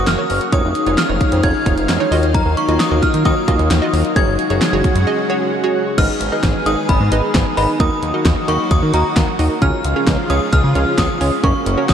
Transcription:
Already playing: analog synth pad C#3 F#3 A#3 F#4, harp F#3 A#3 C#4 F#4 G#4 C#5 F#5
0.07 analog synth bass F#1, synth bell F6, snare, closed hi-hat
0.19 synth pluck F#4 A#4 C#5
0.30 analog synth bass F#1, harp F#6, open hi-hat
0.41 harp C#6, closed hi-hat
0.52 analog synth bass F1, analog synth pad D#3 G#3 C#4 F5, harp G#3, synth pluck D#4 F4 C#5, synth bell D#6, kick, closed hi-hat
0.64 analog synth bass F1, harp D#4
0.75 closed hi-hat
0.87 analog synth bass F1, harp D#4, synth pluck D#4 F4 C#5, closed hi-hat
0.98 harp F4, synth bell F6, snare, closed hi-hat
1.09 analog synth bass F1, synth pluck D#4 F4 C#5
1.21 harp F4, kick, closed hi-hat
1.32 analog synth bass F2, harp C#4, closed hi-hat
1.43 analog synth bass F1, synth pluck D#4 F4 C#5, synth bell G#6, kick, closed hi-hat
1.55 harp D#4
1.66 analog synth bass F1, synth pluck D#4 F4 C#5, harp G#4, kick, closed hi-hat
1.78 analog synth bass F1, harp D#4, closed hi-hat
1.89 analog synth bass F1, snare, closed hi-hat
2.00 synth pluck D#4 F4 C#5
2.11 analog synth bass D#2, analog synth pad F#3 A#3, synth pluck F4 F#4 D#5, harp F5, open hi-hat
2.23 harp D#5, closed hi-hat
2.34 harp F#3, synth bell A#5, kick, closed hi-hat
2.46 analog synth bass D#2, harp D#4
2.57 synth bell C#6, closed hi-hat
2.68 analog synth bass D#2, harp D#4, synth pluck F4 F#4 D#5, closed hi-hat
2.80 harp F4, synth bell D#6, snare, closed hi-hat
2.91 analog synth bass D#2, synth pluck F4 F#4 D#5
3.02 harp F4, synth bell F6, kick, closed hi-hat
3.14 analog synth bass D#3, harp A#3, closed hi-hat
3.25 analog synth bass D#2, synth pluck F4 F#4 D#5, synth bell D#6, kick, closed hi-hat
3.37 harp D#4
3.48 analog synth bass D#2, synth pluck F4 F#4 D#5, harp F#4, kick, closed hi-hat
3.59 analog synth bass D#2, harp D#4, closed hi-hat
3.71 analog synth bass D#2, snare, closed hi-hat
3.82 synth pluck F4 F#4 D#5
3.93 analog synth bass D#2, harp F5, open hi-hat
4.05 harp D#5, closed hi-hat
4.16 analog synth bass F#1, analog synth pad C#3 G#3 F#4, harp F#3, synth pluck F#4 G#4 C#5, synth bell G#6, kick, closed hi-hat
4.27 analog synth bass F#1, harp C#4
4.39 closed hi-hat
4.50 analog synth bass F#1, harp C#4, synth pluck F#4 G#4 C#5, closed hi-hat
4.61 harp F#4, snare, closed hi-hat
4.73 analog synth bass F#1, synth pluck F#4 G#4 C#5
4.84 harp F#4, kick, closed hi-hat
4.96 analog synth bass F#2, harp G#3, closed hi-hat
5.07 synth pluck F#4 G#4 D#5
5.18 harp C#4
5.30 synth pluck F#4 G#4 C#5, harp F#5
5.41 harp C#4
5.64 synth pluck F#4 G#4 C#5
5.75 harp F#6
5.87 harp C#6
5.98 analog synth bass G#1, analog synth pad D#3 G#3 B3 G#4, synth pluck D#4 G#4 B4 D#5, synth bell F6, kick, closed hi-hat, crash
6.20 analog synth bass G#1, closed hi-hat
6.32 synth pluck D#4 G#4 B4 D#5
6.43 analog synth bass G#1, kick, snare, closed hi-hat
6.66 analog synth bass G#1, synth pluck D#4 G#4 B4 D#5, synth bell D#6, closed hi-hat
6.89 analog synth bass G#1, synth bell B5, kick, closed hi-hat
7.00 analog synth bass G#2
7.12 analog synth bass G#1, synth pluck D#4 G#4 B4 D#5, closed hi-hat
7.34 analog synth bass G#1, kick, snare, closed hi-hat
7.57 analog synth bass G#1, synth pluck D#4 G#4 B4 D#5, synth bell B5, open hi-hat
7.80 analog synth bass D#2, analog synth pad F#3 A#3 F#4, synth pluck D#4 F#4 A#4 D#5, synth bell D#6, kick, closed hi-hat
8.03 analog synth bass D#2, closed hi-hat
8.14 synth pluck D#4 F#4 A#4 D#5
8.25 analog synth bass D#2, kick, snare, closed hi-hat
8.48 analog synth bass D#2, synth pluck D#4 F#4 A#4 D#5, synth bell C#6, closed hi-hat
8.71 analog synth bass D#2, synth bell D#6, kick, closed hi-hat
8.82 analog synth bass D#3
8.94 analog synth bass D#2, synth pluck D#4 F#4 A#4 D#5, synth bell A#5, closed hi-hat
9.16 analog synth bass D#2, kick, snare, closed hi-hat
9.39 analog synth bass D#2, synth pluck D#4 F#4 A#4 D#5, open hi-hat
9.62 analog synth bass C#2, analog synth pad C#3 F3 G#3 F4, synth pluck C#4 F4 G#4 C#5, synth bell F6, kick, closed hi-hat
9.84 analog synth bass C#2, closed hi-hat
9.96 synth pluck C#4 F4 G#4 C#5
10.07 analog synth bass C#2, kick, snare, closed hi-hat
10.30 analog synth bass C#2, synth pluck C#4 F4 G#4 C#5, synth bell D#6, closed hi-hat
10.53 analog synth bass C#2, synth bell F6, kick, closed hi-hat
10.64 analog synth bass C#3
10.75 analog synth bass C#2, synth pluck C#4 F4 G#4 C#5, closed hi-hat
10.98 analog synth bass C#2, synth bell D#6, kick, snare, closed hi-hat
11.21 analog synth bass C#2, synth pluck C#4 F4 G#4 C#5, open hi-hat
11.44 analog synth bass F#1, analog synth pad F#3 A#3 F#4, synth pluck C#4 F#4 A#4 C#5, synth bell C#6, kick, closed hi-hat
11.66 analog synth bass F#1, closed hi-hat
11.78 synth pluck C#4 F#4 A#4 C#5
11.89 analog synth bass F#1, synth bell D#6, kick, snare, closed hi-hat

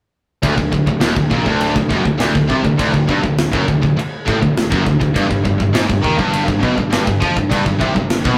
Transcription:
0.43 picked electric bass D1, distorted electric guitar D2, kick, china
0.58 picked electric bass D1, distorted electric guitar D2, kick
0.73 picked electric bass D1, distorted electric guitar D2, kick
0.87 picked electric bass D1, distorted electric guitar D2, kick
1.01 picked electric bass D#1, distorted electric guitar D#2, snare, china
1.16 picked electric bass D1, distorted electric guitar D2, kick
1.31 picked electric bass A#1, distorted electric guitar A#2, kick
1.45 picked electric bass D1, distorted electric guitar D2, kick
1.61 china
1.76 picked electric bass D1, distorted electric guitar D2, kick
1.89 picked electric bass F#1, distorted electric guitar F#2, kick
1.93 distorted electric guitar F#2
2.03 picked electric bass D1, distorted electric guitar D2, kick
2.18 picked electric bass D1, distorted electric guitar D2, snare, china
2.23 distorted electric guitar D2
2.34 picked electric bass D1, distorted electric guitar D2, kick
2.49 picked electric bass C2, distorted electric guitar C3, kick
2.64 picked electric bass D1, distorted electric guitar D2, kick
2.79 picked electric bass D1, distorted electric guitar D2, kick, china
2.94 picked electric bass D1, distorted electric guitar D2, kick
3.08 picked electric bass G1, distorted electric guitar G2, kick
3.23 picked electric bass D1, distorted electric guitar D2, kick
3.38 snare, china
3.53 picked electric bass F#1, distorted electric guitar F#2, kick
3.68 picked electric bass D1, distorted electric guitar D2, kick
3.82 picked electric bass D1, distorted electric guitar D2, kick
3.96 muted picked electric bass stroke, muted distorted electric guitar stroke, china
4.26 picked electric bass A1, distorted electric guitar A2, kick
4.41 picked electric bass D1, distorted electric guitar D2, kick
4.57 snare, china
4.72 picked electric bass F#1, distorted electric guitar F#2, kick
4.87 picked electric bass D1, distorted electric guitar D2, kick
5.00 picked electric bass D1, distorted electric guitar D2, kick
5.16 picked electric bass G1, distorted electric guitar G2, kick, china
5.30 picked electric bass G1, distorted electric guitar G2, kick
5.45 picked electric bass G1, distorted electric guitar G2, kick
5.60 picked electric bass G1, distorted electric guitar G2, kick
5.74 picked electric bass G#1, distorted electric guitar G#2, snare, china
5.90 picked electric bass G1, distorted electric guitar G2, kick
6.04 picked electric bass D#2, distorted electric guitar D#3, kick
6.15 picked electric bass G1, distorted electric guitar G2, kick
6.20 distorted electric guitar G2
6.33 china
6.46 picked electric bass G1, distorted electric guitar G2, kick
6.50 distorted electric guitar G2
6.60 picked electric bass B1, distorted electric guitar B2, kick
6.64 distorted electric guitar B2
6.78 picked electric bass G1, distorted electric guitar G2, kick
6.92 picked electric bass G1, distorted electric guitar G2, snare, china
7.07 picked electric bass G1, distorted electric guitar G2, kick
7.22 picked electric bass F2, distorted electric guitar F3, kick
7.37 picked electric bass G1, distorted electric guitar G2, kick
7.51 picked electric bass G1, distorted electric guitar G2, kick, china
7.66 picked electric bass G1, distorted electric guitar G2, kick
7.81 picked electric bass C2, distorted electric guitar C3, kick
7.96 picked electric bass G1, distorted electric guitar G2, kick
8.10 snare, china
8.24 picked electric bass B1, distorted electric guitar B2, kick

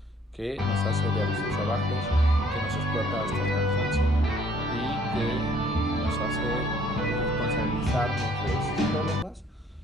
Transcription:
0.57 fingered electric bass G1, distorted electric guitar G2, transistor combo organ B3 D4 B4 F#5, lead electric guitar G4
0.89 distorted electric guitar D3
1.19 distorted electric guitar F#3
1.48 fingered electric bass G1, distorted electric guitar B3, lead electric guitar D5
1.80 distorted electric guitar D3
2.10 fingered electric bass D2, distorted electric guitar B3
2.41 fingered electric bass G1, distorted electric guitar G2, lead electric guitar C#5
2.71 distorted electric guitar D3
3.01 distorted electric guitar F#3
3.31 fingered electric bass G1, distorted electric guitar B3, lead electric guitar B4
3.62 distorted electric guitar D3
3.92 fingered electric bass D2, distorted electric guitar B3
4.23 fingered electric bass A1, distorted electric guitar A2, transistor combo organ A3 D4 E4 A4, lead electric guitar G4
4.29 lead electric guitar F#4
4.37 lead electric guitar G4
4.53 distorted electric guitar D3
4.85 distorted electric guitar G3
5.14 fingered electric bass A1, distorted electric guitar D4, lead electric guitar D5
5.20 lead electric guitar C#5
5.29 lead electric guitar D5
5.45 distorted electric guitar D3
5.75 fingered electric bass E2, distorted electric guitar D4
6.04 fingered electric bass A1, distorted electric guitar A2, lead electric guitar C#5
6.35 distorted electric guitar D3
6.65 distorted electric guitar G3
6.95 fingered electric bass A1, distorted electric guitar D4, lead electric guitar B4
7.26 distorted electric guitar D3
7.56 fingered electric bass A1, distorted electric guitar D4
7.86 fingered electric bass G1, distorted electric guitar G2, transistor combo organ B3 B4 F#5, lead electric guitar G4, kick, closed hi-hat
8.17 distorted electric guitar D3, closed hi-hat
8.46 distorted electric guitar F#3, kick, closed hi-hat
8.77 fingered electric bass G1, distorted electric guitar B3, lead electric guitar D5, snare, closed hi-hat
9.08 distorted electric guitar D3, closed hi-hat

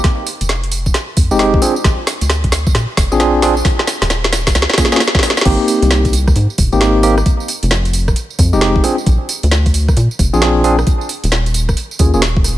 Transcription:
0.04 kick, snare, closed hi-hat, tambourine
0.27 open hi-hat, tambourine
0.41 analog synth bass F1, closed hi-hat, tambourine
0.49 snare, closed hi-hat, tambourine
0.63 closed hi-hat
0.72 open hi-hat, tambourine
0.86 kick, tambourine
0.94 snare, closed hi-hat, tambourine
1.17 analog synth bass F2, kick, open hi-hat, tambourine
1.31 analog synth bass F1, tine electric piano G#3 C4 D#4 G4, tambourine
1.39 tine electric piano G#3 C4 D#4 G4, snare, closed hi-hat
1.54 kick
1.62 tine electric piano C4 D4 F4 G#4, open hi-hat, tambourine
1.76 tambourine
1.84 analog synth bass A#1, kick, snare, closed hi-hat, tambourine
2.07 snare, open hi-hat, tambourine
2.21 analog synth bass D2, closed hi-hat, tambourine
2.30 snare, closed hi-hat, tambourine
2.44 kick, closed hi-hat
2.52 snare, open hi-hat, tambourine
2.67 kick, tambourine
2.75 analog synth bass A#2, snare, closed hi-hat, tambourine
2.97 analog synth bass F1, kick, snare, open hi-hat, tambourine
3.12 analog synth bass A#1, tine electric piano C4 D4 F4 G#4, tambourine
3.20 tine electric piano C4 D4 F4 G#4, snare, closed hi-hat, tambourine
3.42 tine electric piano C4 D4 F4 G#4, snare, open hi-hat, tambourine
3.57 tambourine
3.65 kick, snare, closed hi-hat, tambourine
3.79 snare
3.87 snare, open hi-hat, tambourine
4.02 analog synth bass D#1, snare, closed hi-hat, tambourine
4.10 snare, closed hi-hat, tambourine
4.24 snare, closed hi-hat
4.33 snare, open hi-hat, tambourine
4.47 kick, snare, open hi-hat, tambourine
4.55 analog synth bass C#2, snare, closed hi-hat, tambourine
4.62 snare
4.70 snare
4.74 snare
4.78 tine electric piano A#3 C#4 F4 G#4, kick, snare, open hi-hat, tambourine
4.85 snare
4.92 tine electric piano A#3 C#4 F4 G#4, snare, tambourine
4.96 snare
5.00 snare, closed hi-hat, tambourine
5.08 snare
5.15 kick, snare
5.19 snare
5.23 snare, open hi-hat, tambourine
5.30 snare
5.37 snare, closed hi-hat, tambourine
5.41 tine electric piano A#3, snare
5.45 analog synth bass G#1, tine electric piano C4 D#4 G4, kick, closed hi-hat, crash, tambourine
5.68 open hi-hat, tambourine
5.82 analog synth bass C2, closed hi-hat, tambourine
5.91 snare, closed hi-hat, tambourine
6.05 kick, closed hi-hat, tambourine
6.13 open hi-hat, tambourine
6.27 kick, cross-stick, tambourine
6.36 analog synth bass G#2, closed hi-hat, tambourine
6.50 tambourine
6.58 analog synth bass D#1, kick, open hi-hat, tambourine
6.72 analog synth bass G#1, tine electric piano A#3 C4 D#4 G4, tambourine
6.81 tine electric piano A#3 C4 D#4 G4, snare, closed hi-hat, tambourine
7.03 tine electric piano A#3 C4 D#4 G4, open hi-hat, tambourine
7.18 cross-stick, tambourine
7.26 kick, closed hi-hat, tambourine
7.40 tambourine
7.48 open hi-hat, tambourine
7.63 analog synth bass F1, closed hi-hat, tambourine
7.71 snare, closed hi-hat, tambourine
7.85 closed hi-hat, tambourine
7.93 open hi-hat, tambourine
8.08 kick, cross-stick, tambourine
8.16 closed hi-hat, tambourine
8.30 tambourine
8.39 analog synth bass F2, kick, open hi-hat, tambourine
8.53 analog synth bass F1, tine electric piano G#3 C4 D#4 G4, tambourine
8.61 tine electric piano G#3 C4 D#4 G4, snare, closed hi-hat, tambourine
8.76 kick
8.84 tine electric piano C4 D4 F4 G#4, cross-stick, open hi-hat, tambourine
8.98 tambourine
9.06 analog synth bass A#1, kick, closed hi-hat, tambourine
9.29 open hi-hat, tambourine
9.43 analog synth bass D2, closed hi-hat, tambourine
9.51 snare, closed hi-hat, tambourine
9.66 kick, closed hi-hat, tambourine
9.74 open hi-hat, tambourine
9.88 kick, cross-stick, tambourine
9.97 analog synth bass A#2, closed hi-hat, tambourine
10.11 tambourine
10.19 analog synth bass F1, kick, open hi-hat, tambourine
10.33 analog synth bass A#1, tine electric piano C4 D4 F4 G#4, tambourine
10.41 tine electric piano C4 D4 F4 G#4, snare, closed hi-hat, tambourine
10.64 tine electric piano C4 D4 F4 G#4, open hi-hat, tambourine
10.79 cross-stick, tambourine
10.87 kick, closed hi-hat, tambourine
11.01 tambourine
11.09 open hi-hat, tambourine
11.24 analog synth bass D#1, closed hi-hat, tambourine
11.32 snare, closed hi-hat, tambourine
11.46 closed hi-hat, tambourine
11.54 open hi-hat, tambourine
11.69 kick, cross-stick, tambourine
11.77 closed hi-hat, tambourine
11.91 tambourine
11.99 analog synth bass D#2, tine electric piano A#3 C#4 F4 G#4, kick, open hi-hat, tambourine
12.14 analog synth bass D#1, tine electric piano A#3 C#4 F4 G#4, tambourine
12.22 snare, closed hi-hat, tambourine
12.37 kick
12.44 cross-stick, open hi-hat, tambourine

